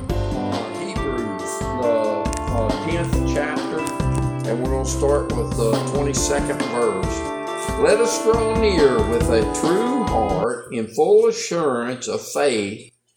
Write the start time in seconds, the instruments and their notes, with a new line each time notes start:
Already playing: tenor saxophone C4
0.09 upright bass G1, grand piano G3 D4 F4 C5, trombone A3, tenor saxophone D4, tine electric piano F4, kick, crash, shaker
0.31 upright bass G2, tine electric piano D4, closed hi-hat
0.52 tine electric piano F4, tenor saxophone F4, snare, closed hi-hat
0.74 tine electric piano F4, snare, closed hi-hat
0.95 upright bass G1, tine electric piano E4, tenor saxophone G4, kick, closed hi-hat
1.18 tine electric piano D4, closed hi-hat
1.39 tine electric piano F4, tenor saxophone G4, closed hi-hat
1.61 upright bass G1, tine electric piano C4, kick, snare, closed hi-hat, shaker
1.82 tine electric piano D4, tenor saxophone D4, closed hi-hat
2.04 tine electric piano E4, closed hi-hat
2.25 upright bass D2, tine electric piano D4, tenor saxophone F4, kick, closed hi-hat
2.47 upright bass G1, tine electric piano C4, kick, closed hi-hat
2.69 upright bass G2, tine electric piano D4, tenor saxophone F4, snare, closed hi-hat, shaker
2.91 upright bass C2, tine electric piano E4, kick, closed hi-hat
3.12 upright bass C2, grand piano C3 C4 E4 B4, trombone G3, tenor saxophone E4, tine electric piano E4, kick, closed hi-hat, shaker
3.34 tine electric piano D4, closed hi-hat
3.56 tine electric piano E4, snare, closed hi-hat
3.79 tine electric piano D4, tenor saxophone E4, closed hi-hat
4.00 upright bass C2, tine electric piano C4, kick, closed hi-hat
4.22 upright bass C3, tine electric piano D4, closed hi-hat
4.44 tenor saxophone D4, tine electric piano E4, snare, closed hi-hat
4.64 upright bass C2, tenor saxophone C4, tine electric piano D4, kick, closed hi-hat, shaker
4.87 tine electric piano E4, snare, closed hi-hat
5.08 tine electric piano E4, closed hi-hat
5.30 upright bass C2, trombone G3, tine electric piano D4, kick, closed hi-hat
5.51 upright bass C3, tine electric piano C4, kick, closed hi-hat
5.73 grand piano C3 C4 E4 G4, tine electric piano B3, tenor saxophone C4, snare, closed hi-hat, shaker
5.95 upright bass C2, tine electric piano C4, kick, snare, closed hi-hat
6.15 upright bass D2, grand piano D3 D4 F4 C5, trombone A3, tenor saxophone D4, tine electric piano F4, kick, closed hi-hat, shaker
6.38 upright bass D3, tine electric piano D4, closed hi-hat
6.60 tenor saxophone F4, tine electric piano F4, snare, closed hi-hat
6.82 tine electric piano F4, closed hi-hat
7.03 upright bass D2, tine electric piano E4, tenor saxophone G4, kick, closed hi-hat
7.25 tine electric piano D4, closed hi-hat
7.47 tine electric piano F4, tenor saxophone G4, closed hi-hat
7.69 upright bass D2, tine electric piano C4, kick, closed hi-hat, shaker
7.89 tenor saxophone D4, tine electric piano D4, closed hi-hat
8.12 tine electric piano E4, snare, closed hi-hat
8.33 upright bass A1, tine electric piano D4, tenor saxophone F4, kick, closed hi-hat
8.55 upright bass D2, tine electric piano C4, kick, closed hi-hat
8.77 upright bass D3, tine electric piano D4, tenor saxophone G4, snare, closed hi-hat, shaker
8.99 upright bass D#2, tine electric piano E4, kick, closed hi-hat
9.19 upright bass E2, grand piano E3 B3 D4 G#4, trombone B3, tine electric piano E4, tenor saxophone G#4, kick, closed hi-hat, shaker
9.42 tine electric piano D4, kick, closed hi-hat, shaker
9.63 tine electric piano E4, snare, closed hi-hat, shaker
9.86 tine electric piano D4, closed hi-hat
10.07 upright bass E2, tine electric piano C4, kick, snare, closed hi-hat, shaker
10.29 upright bass E3, tine electric piano D4, snare, closed hi-hat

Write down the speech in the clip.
Uh, Hebrews, the uh, 10th chapter, and we're going to start with the 22nd verse. Let us draw near with a true heart in full assurance of faith,